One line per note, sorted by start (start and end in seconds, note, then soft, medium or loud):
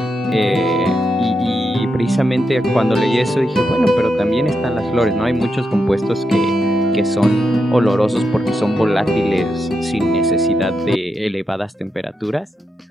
0.00 0.83 B2 medium
0.00 0.53 F#4 loud
0.24 1.44 B3 soft
0.55 0.84 E4 medium
0.84 1.71 F#2 medium
0.84 1.76 F#4 medium
1.45 1.71 B3 soft
1.74 2.66 C3 medium
2.06 5.40 G3 soft
2.37 2.64 E4 soft
2.64 2.96 B2 medium
2.64 2.95 G4 medium
2.95 3.27 C3 medium
2.95 3.55 A4 loud
3.27 3.57 D3 medium
3.56 4.47 E2 medium
3.56 3.85 B4 loud
3.87 4.48 B4 loud
4.18 4.77 E4 soft
4.48 5.40 E2 medium
4.48 5.40 G4 medium
4.78 5.09 E4 medium
5.11 5.37 E4 soft
5.40 6.31 C3 medium
5.40 6.02 G4 medium
5.71 7.23 G3 soft
6.02 6.30 E4 medium
6.30 7.19 G2 medium
6.30 7.23 E4 loud
6.61 6.92 C4 soft
6.93 7.19 C4 medium
7.22 8.14 B2 medium
7.22 8.75 D#3 medium
7.22 7.53 B3 soft
7.22 8.14 D#4 loud
7.54 7.84 B3 medium
7.85 9.03 B3 soft
8.15 8.45 B2 medium
8.15 9.07 D#4 medium
8.45 8.75 C3 medium
8.45 9.07 F#4 medium
8.76 9.06 D#3 medium
9.06 10.88 E2 medium
9.06 9.37 G4 medium
9.38 9.67 F#4 medium
9.71 9.99 G4 medium
10.00 10.60 E4 medium
10.29 10.89 B3 soft
10.62 10.90 E4 medium
10.89 10.96 B2 medium
10.89 10.96 D#4 medium